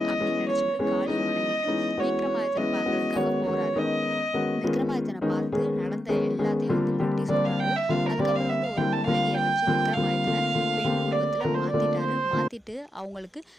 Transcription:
Already playing: E3 G#3 B3 C#4 E4 D#5
0.20 E3 G#3 B3 C#4 G#4
0.49 C#5
0.79 E3 G#3 B3 C#4 G#4 C#5
1.07 E3 G#3 B3 C#4 D#4 D#5
1.67 E3 G#3 B3 C#4 D#4
1.97 E3 G#3 B3 C#4 F#4 C#5
2.57 E3 G#3 B3 C#4 E4 D#5
2.85 E3 G#3 B3 C#4 F#4
3.16 D#3 G#3 B3 C#4 F#4 C#5
3.45 D#3 G#3 B3 C#4 F#4 C#5
3.76 D#3 G#3 B3 C#4 D#4 D#5
4.34 D#3 G#3 B3 C#4 F#4
4.64 D#3 G#3 B3 C#4 F4
5.21 D#3 G#3 B3 C#4 D#4
5.52 D#3 G#3 B3 C#4 G#4
6.09 D#3 G#3 B3 C#4 G#4
6.39 D#3 G#3 B3 C#4 G#4
6.69 D3 G3 A#3 C4 F4
6.99 D3 G3 A#3 C4 G4
7.28 D3 G3 A#3 C4 D4 D5
7.45 F5
7.60 G5
7.76 E5
7.89 D3 G3 A#3 C4 F4 F5
8.06 A#4
8.18 D3 G3 A#3 C4 G4 D5
8.35 F5
8.49 E5
8.64 F5
8.77 D3 G3 A#3 C4 E4 G5
8.92 A5
9.06 D3 G3 A#3 C4 F4 F5
9.36 G5
9.67 D3 G3 A#3 C4 F4
9.93 D3 G3 A#3 C4 F5
9.97 F4
10.27 D3 A3 A#3 C4 F4
10.54 D3 A3 A#3 C4 F4
10.84 D3 A3 A#3 C4 G4
11.12 D5
11.41 D3 A3 A#3 F4 A#4
11.45 C4
11.54 C5
11.69 D5
11.74 D3 A3 A#3 C4 F4
11.99 C5
12.33 D3 A3 A#3 C4 F4

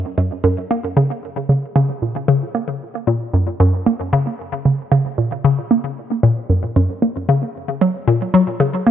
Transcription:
Already playing: F#2
0.18 F#2
0.44 F#2
0.71 A#3
0.97 C#3
1.49 C#3
1.76 C#3
2.02 A#2
2.28 C#3
2.55 A#3
3.07 A#2
3.34 F#2
3.60 F#2
3.86 A#3
4.13 C#3
4.65 C#3
4.92 C#3
5.18 A#2
5.45 C#3
5.71 A#3
6.23 A#2
6.50 F#2
6.76 F#2
7.02 A#3
7.29 C#3
7.81 F#3
8.08 A#2
8.34 F#3
8.60 C#3
8.87 A#3

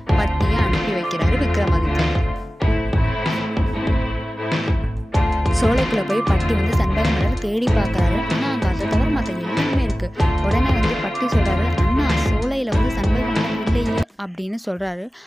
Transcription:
0.08 D2 D3 A3 C4 F4 A5, kick
0.40 D3 A3 C4 F4 C6, kick
0.59 C2, kick
0.73 snare
1.03 D6
1.20 E2 D3 A3 C4 F4, kick
1.67 D2 C6, kick
1.84 D3 A3 C4 F4
1.99 snare
2.15 kick
2.61 A1 A2 A3 C4 E4, kick
2.93 A1 A2 A3 C4 E4, kick
3.26 snare
3.57 G1, kick
3.74 A2 A3 C4 E4
3.87 A1, kick
4.36 A2 A3 C4 E4
4.52 snare
4.68 kick
4.83 A1
5.13 D2 D3 A3 C4 F4 A5, kick, closed hi-hat
5.32 closed hi-hat
5.45 D3 A3 C4 F4 C6, kick, closed hi-hat
5.64 C2, kick
5.78 snare, closed hi-hat
6.10 D6, closed hi-hat
6.26 E2 D3 A3 C4 F4, kick, closed hi-hat
6.40 closed hi-hat
6.72 D2 C6, kick, closed hi-hat
6.90 D3 A3 C4 F4
7.05 snare, closed hi-hat
7.21 kick
7.37 closed hi-hat
7.67 A1 A2 A3 C4 E4, kick, closed hi-hat
7.85 closed hi-hat
7.98 A1 A2 A3 C4 E4, kick, closed hi-hat
8.30 snare, closed hi-hat
8.62 G1, kick, closed hi-hat
8.79 A2 A3 C4 E4, closed hi-hat
8.93 A1, kick, closed hi-hat
9.26 closed hi-hat
9.42 A2 A3 C4 E4
9.57 snare, closed hi-hat
9.73 kick
9.89 A1, closed hi-hat
10.18 D2 D3 A3 C4 F4 A5, kick, closed hi-hat
10.38 closed hi-hat
10.50 D3 A3 C4 F4 C6, kick, closed hi-hat
10.69 C2, kick
10.83 snare, closed hi-hat
11.14 D6, closed hi-hat
11.31 E2 D3 A3 C4 F4, kick, closed hi-hat
11.46 closed hi-hat
11.77 D2 C6, kick, closed hi-hat
11.95 D3 A3 C4 F4
12.10 snare, closed hi-hat
12.26 kick
12.42 closed hi-hat
12.72 A1 A2 A3 C4 E4, kick, closed hi-hat
12.90 closed hi-hat
13.04 A1 A2 A3 C4 E4, kick, closed hi-hat
13.36 snare, closed hi-hat
13.67 G1, kick, closed hi-hat
13.84 A2 A3 C4 E4, closed hi-hat
13.98 A1, kick, closed hi-hat

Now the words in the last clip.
பட்டியை அனுப்பி வைக்கிறாரு விக்ரமாதித்தன் சோலைக்குள்ளே போய் பட்டி வந்து சண்பக மலர் தேடி பார்க்குறாரு. ஆனால் அங்கே அதை தவிர மற்ற எல்லாமே இருக்குது உடனே வந்து பட்டி சொல்கிறாரு அண்ணா சோலையில் வந்து சண்பக மலர் இல்லையே அப்படின்னு சொல்கிறாரு